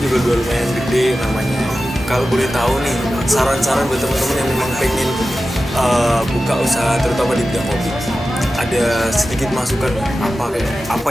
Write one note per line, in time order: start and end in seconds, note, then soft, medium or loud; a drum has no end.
0.00 0.13 F2 medium
0.00 0.14 C3 loud
0.00 0.15 F3 medium
0.00 0.50 F3 medium
0.00 0.50 C4 medium
0.00 0.50 G4 medium
0.00 0.50 A4 medium
0.07 snare soft
0.15 0.26 F1 loud
0.15 0.32 F2 medium
0.15 0.33 C3 medium
0.15 0.33 F3 medium
0.15 snare loud
0.15 ride loud
0.25 snare soft
0.33 0.44 F1 medium
0.33 0.50 F2 medium
0.33 0.50 C3 medium
0.33 0.51 F3 loud
0.33 kick medium
0.33 ride medium
0.50 0.73 C2 loud
0.50 1.94 C3 medium
0.50 0.68 C3 loud
0.50 1.94 G3 medium
0.50 0.68 G3 loud
0.50 0.69 C4 loud
0.50 1.94 D4 medium
0.50 1.94 E4 medium
0.50 1.01 C5 medium
0.50 1.07 E5 medium
0.50 kick loud
0.50 ride loud
0.69 0.86 C3 medium
0.69 0.87 G3 medium
0.69 0.87 C4 medium
0.69 ride medium
0.87 0.99 C2 medium
0.87 1.03 C3 medium
0.87 1.04 G3 medium
0.87 1.05 C4 loud
0.87 snare loud
0.87 ride loud
1.03 1.17 C2 loud
1.03 1.22 C3 loud
1.03 1.23 G3 loud
1.03 1.23 C4 loud
1.03 1.22 E5 medium
1.03 1.22 G5 medium
1.03 ride medium
1.23 1.34 C2 medium
1.23 1.41 C3 medium
1.23 1.41 G3 loud
1.23 1.42 C4 loud
1.23 1.73 E5 medium
1.23 1.76 G5 loud
1.23 kick loud
1.23 ride loud
1.42 1.53 C2 loud
1.42 1.58 C3 loud
1.42 1.59 G3 loud
1.42 1.60 C4 loud
1.42 ride medium
1.51 snare soft
1.59 1.81 A1 loud
1.59 1.77 C3 medium
1.59 1.77 G3 medium
1.59 1.78 C4 medium
1.59 snare loud
1.59 ride loud
1.69 snare soft
1.76 1.94 C3 medium
1.76 1.95 G3 medium
1.76 1.95 C4 loud
1.76 1.94 F5 medium
1.76 1.94 A5 loud
1.76 ride medium
1.94 2.18 A#1 medium
1.94 2.12 A#2 medium
1.94 2.13 F3 loud
1.94 3.38 A#3 medium
1.94 2.13 A#3 loud
1.94 3.38 F4 medium
1.94 3.38 C5 medium
1.94 2.66 D5 medium
1.94 3.38 D5 medium
1.94 2.69 G5 loud
1.94 kick loud
1.94 ride loud
2.13 2.30 A#2 medium
2.13 2.32 F3 medium
2.13 2.32 A#3 medium
2.13 ride medium
2.32 2.43 F1 loud
2.32 2.48 A#2 medium
2.32 2.50 F3 loud
2.32 2.49 A#3 loud
2.32 snare loud
2.32 ride loud
2.49 2.61 A#1 loud
2.49 2.66 A#2 loud
2.49 2.68 F3 loud
2.49 2.68 A#3 loud
2.49 ride medium
2.66 2.78 A#1 medium
2.66 2.84 A#2 medium
2.66 2.85 F3 medium
2.66 2.85 A#3 medium
2.66 3.01 D5 medium
2.66 3.00 F5 medium
2.66 kick loud
2.66 ride loud
2.85 2.96 A#1 loud
2.85 3.02 A#2 medium
2.85 3.03 F3 medium
2.85 3.03 A#3 loud
2.85 ride medium
2.95 snare soft
3.03 3.15 A#1 loud
3.03 3.20 A#2 medium
3.03 3.21 F3 medium
3.03 3.21 A#3 medium
3.03 snare loud
3.03 ride loud
3.13 snare soft
3.21 3.33 C2 medium
3.21 3.38 A#2 medium
3.21 3.39 F3 medium
3.21 3.39 A#3 loud
3.21 kick medium
3.21 ride medium
3.39 3.62 D1 loud
3.39 3.56 D2 loud
3.39 3.57 A2 loud
3.39 4.82 D3 medium
3.39 3.57 D3 loud
3.39 4.82 A3 medium
3.39 4.83 D4 medium
3.39 4.82 F4 medium
3.39 3.73 D5 medium
3.39 3.74 F5 loud
3.39 kick loud
3.39 crash loud
3.57 3.73 D2 medium
3.57 3.75 A2 medium
3.57 3.75 D3 loud
3.57 ride medium
3.75 3.86 D1 loud
3.75 3.92 D2 medium
3.75 3.93 A2 loud
3.75 3.93 D3 loud
3.75 snare loud
3.75 ride loud
3.93 4.04 D1 medium
3.93 4.10 D2 loud
3.93 4.10 A2 loud
3.93 4.11 D3 loud
3.93 4.12 C5 medium
3.93 4.13 E5 medium
3.93 ride medium
4.11 4.22 D1 medium
4.11 4.28 D2 medium
4.11 4.29 A2 medium
4.11 4.30 D3 loud
4.11 4.48 D5 medium
4.11 4.50 F5 medium
4.11 kick loud
4.11 ride loud
4.29 4.41 D1 loud
4.29 4.46 D2 medium
4.29 4.47 A2 loud
4.29 4.47 D3 loud
4.29 ride medium
4.39 snare soft
4.47 4.69 E1 loud
4.47 4.64 D2 medium
4.47 4.65 A2 medium
4.47 4.66 D3 medium
4.47 4.81 F5 medium
4.47 4.86 A5 loud
4.47 snare loud
4.47 ride loud
4.57 snare soft
4.65 4.82 D2 medium
4.65 4.83 A2 medium
4.65 4.83 D3 medium
4.65 ride medium
4.84 5.05 F1 loud
4.84 5.00 F2 loud
4.84 5.01 C3 loud
4.84 6.27 F3 medium
4.84 5.01 F3 loud
4.84 6.26 C4 medium
4.84 6.27 G4 medium
4.84 6.27 A4 medium
4.84 5.34 A5 medium
4.84 5.36 C6 loud
4.84 kick loud
4.84 ride loud
5.01 5.18 F2 medium
5.01 5.19 C3 loud
5.01 5.19 F3 medium
5.01 ride medium
5.19 5.31 C2 medium
5.19 5.36 F2 loud
5.19 5.37 C3 medium
5.19 5.37 F3 loud
5.19 snare loud
5.19 ride loud
5.37 5.49 F1 medium
5.37 5.54 F2 medium
5.37 5.55 C3 loud
5.37 5.55 F3 loud
5.37 ride medium
5.55 5.67 F1 medium
5.55 5.72 F2 medium
5.55 5.73 C3 medium
5.55 5.73 F3 loud
5.55 kick loud
5.55 ride loud
5.73 5.85 F1 medium
5.73 5.90 F2 loud
5.73 5.91 C3 medium
5.73 5.92 F3 loud
5.73 ride medium
5.84 snare soft
5.91 6.03 F1 loud
5.91 6.08 F2 medium
5.91 6.09 C3 medium
5.91 6.09 F3 medium
5.91 snare loud
5.91 ride loud
6.09 6.21 B1 loud
6.09 6.26 F2 medium
6.09 6.27 C3 loud
6.09 6.27 F3 loud
6.09 kick medium
6.09 ride medium
6.28 6.50 C2 loud
6.28 6.45 C3 loud
6.28 7.71 C3 medium
6.28 7.70 G3 medium
6.28 6.46 G3 loud
6.28 6.46 C4 loud
6.28 7.71 D4 medium
6.28 7.71 E4 medium
6.28 6.79 E5 medium
6.28 6.85 A5 loud
6.28 kick loud
6.28 ride loud
6.46 6.63 C3 medium
6.46 6.63 G3 medium
6.46 6.64 C4 medium
6.46 ride medium
6.64 6.76 C2 medium
6.64 6.80 C3 loud
6.64 6.81 G3 medium
6.64 6.81 C4 loud
6.64 snare loud
6.64 ride loud
6.81 6.93 C2 medium
6.81 6.99 C3 loud
6.81 7.00 G3 loud
6.81 7.00 C4 loud
6.81 7.00 E5 medium
6.81 6.99 G5 loud
6.81 ride medium
6.99 7.11 C2 loud
6.99 7.17 C3 medium
6.99 7.17 G3 medium
6.99 7.18 C4 loud
6.99 7.25 C5 medium
6.99 7.26 E5 loud
6.99 kick loud
6.99 ride loud
7.18 7.29 C2 medium
7.18 7.34 C3 loud
7.18 7.36 G3 loud
7.18 7.36 C4 loud
7.18 ride medium
7.26 7.68 C5 medium
7.26 7.71 E5 medium
7.36 7.58 A1 loud
7.36 7.52 C3 medium
7.36 7.53 G3 medium
7.36 7.54 C4 medium
7.36 snare loud
7.36 ride loud
7.45 snare soft
7.53 7.70 C3 medium
7.53 7.71 G3 loud
7.53 7.71 C4 loud
7.53 ride medium
7.71 7.93 A#1 loud
7.71 7.88 A#2 loud
7.71 7.89 F3 loud
7.71 8.43 A#3 medium
7.71 7.89 A#3 loud
7.71 9.14 F4 medium
7.71 8.43 C5 medium
7.71 8.40 D5 medium
7.71 8.43 D5 medium
7.71 8.41 F5 loud
7.71 kick loud
7.71 ride loud
7.89 8.05 A#2 medium
7.89 8.06 F3 medium
7.89 8.07 A#3 medium
7.89 ride medium
8.07 8.19 F1 loud
8.07 8.24 A#2 loud
8.07 8.25 F3 loud
8.07 8.25 A#3 loud
8.07 snare loud
8.07 ride loud
8.25 8.45 C2 medium
8.25 8.43 A#2 medium
8.25 8.43 F3 loud
8.25 8.43 A#3 loud
8.25 ride medium
8.42 8.55 D1 medium
8.42 8.61 D2 loud
8.42 8.62 A2 medium
8.42 9.14 D3 medium
8.42 8.62 D3 loud
8.42 9.14 A3 medium
8.42 9.15 D4 medium
8.42 8.94 D5 medium
8.42 8.93 F5 medium
8.42 kick loud
8.42 ride loud
8.62 8.73 D1 medium
8.62 8.79 D2 medium
8.62 8.79 A2 loud
8.62 8.80 D3 medium
8.62 ride medium
8.71 snare soft
8.79 8.90 D1 loud
8.79 8.97 D2 medium
8.79 8.97 A2 medium
8.79 8.98 D3 medium
8.79 snare loud
8.79 ride loud
8.90 snare soft
8.98 9.09 D1 medium
8.98 9.15 D2 medium
8.98 9.15 A2 loud
8.98 9.16 D3 loud
8.98 snare medium
9.15 9.33 D1 loud
9.15 9.34 D2 loud
9.15 11.02 D3 medium
9.15 11.02 A3 medium
9.15 11.02 E4 medium
9.15 11.02 F4 medium
9.15 kick loud
9.15 open hi-hat medium
9.33 9.50 C2 medium
9.33 9.52 C3 loud
9.33 kick loud
9.33 open hi-hat medium
9.52 muted distorted electric guitar stroke medium
9.52 muted picked electric bass stroke soft
9.52 snare loud
9.52 open hi-hat medium
9.70 9.87 A1 medium
9.70 9.87 A2 loud
9.70 kick loud
9.70 open hi-hat medium
9.88 10.05 D1 medium
9.88 10.02 D2 medium
9.88 kick loud
9.88 open hi-hat medium
10.05 10.23 G#1 loud
10.05 10.23 G#2 loud
10.05 kick loud
10.05 open hi-hat medium
10.23 10.41 D1 medium
10.23 10.38 D2 medium
10.23 snare loud
10.23 open hi-hat medium
10.42 open hi-hat medium
10.60 10.94 D2 loud
10.60 10.96 D3 loud
10.60 kick loud
10.60 open hi-hat medium
10.77 open hi-hat medium
10.95 11.02 D1 loud
10.95 11.02 D2 loud
10.95 snare loud
10.95 open hi-hat medium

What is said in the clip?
juga udah lumayan gede namanya kalau boleh tahu nih saran-saran buat teman-teman yang memang pengen uh, buka usaha terutama di bidang kopi ada sedikit masukan apa kayak apa